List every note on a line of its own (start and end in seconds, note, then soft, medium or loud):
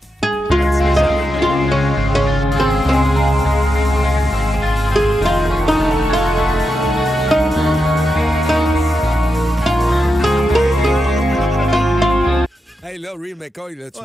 0.22 0.49 G#4 medium
0.49 1.06 C#2 loud
0.49 5.16 C#3 medium
0.49 1.08 G#3 medium
0.49 0.96 F4 medium
0.49 5.16 G#4 medium
0.49 5.16 F5 medium
0.49 5.16 C6 medium
0.80 1.38 C4 medium
0.80 1.60 F5 medium
0.96 1.41 D#4 medium
1.09 1.94 C#2 medium
1.09 1.67 G#3 medium
1.39 1.97 C4 medium
1.39 1.71 F4 medium
1.68 2.85 G#3 medium
1.68 2.14 C#4 medium
1.97 2.81 G#1 medium
1.97 2.56 C4 soft
2.15 2.59 C#4 medium
2.27 4.62 F4 medium
2.56 3.15 C4 medium
2.56 2.88 C4 medium
2.85 3.41 C#2 medium
2.85 3.44 G#3 medium
2.85 3.42 C4 medium
3.15 3.75 C4 medium
3.15 3.96 A#5 medium
3.45 4.29 C#2 medium
3.45 4.03 G#3 medium
3.75 4.32 C4 medium
4.04 5.27 G#3 medium
4.32 5.17 G#1 medium
4.32 4.91 C4 soft
4.63 6.97 F4 medium
4.92 5.49 C4 medium
4.96 5.24 G#4 medium
5.21 5.77 F1 loud
5.21 7.56 D#3 medium
5.21 9.88 D#4 medium
5.21 7.54 A4 medium
5.21 9.88 F#5 medium
5.21 9.88 C#6 medium
5.25 5.68 F4 medium
5.50 6.09 C#4 medium
5.50 6.30 C#6 soft
5.68 6.12 D#4 medium
5.80 6.64 F1 medium
5.80 6.37 A3 medium
6.09 6.68 C#4 medium
6.13 7.31 F4 medium
6.38 7.62 A3 medium
6.68 7.52 C2 medium
6.68 7.27 C#4 medium
6.97 9.94 F#4 medium
7.28 7.85 C#4 medium
7.28 8.48 D#4 medium
7.28 7.82 F6 medium
7.56 8.12 D#2 loud
7.56 9.90 D#3 medium
7.56 9.89 A#4 medium
7.85 8.44 C#4 medium
8.15 8.99 D#2 medium
8.15 8.73 A#3 medium
8.45 9.03 C#4 medium
8.49 9.65 D#4 medium
8.75 9.98 A#3 soft
9.03 9.92 A#1 medium
9.03 9.61 C#4 soft
9.62 10.20 C#4 soft
9.66 10.23 F4 medium
9.91 10.47 C#2 medium
9.91 12.26 F3 medium
9.91 12.46 C4 medium
9.91 12.46 F4 medium
9.91 12.46 G#5 medium
9.91 12.25 C#6 medium
10.20 10.78 C4 medium
10.20 10.53 G#4 medium
10.50 11.35 C#2 medium
10.50 11.07 G#3 medium
10.55 10.83 A#4 medium
10.79 11.37 C4 medium
10.84 11.72 G#4 medium
11.08 12.46 G#3 medium
11.38 12.23 G#1 medium
11.38 11.97 C4 soft
11.68 12.46 F4 medium
11.73 12.01 F4 medium
11.98 12.46 C4 medium
12.02 12.46 F4 medium
12.26 12.46 C#2 loud
12.26 12.46 F3 medium
12.26 12.46 D#6 medium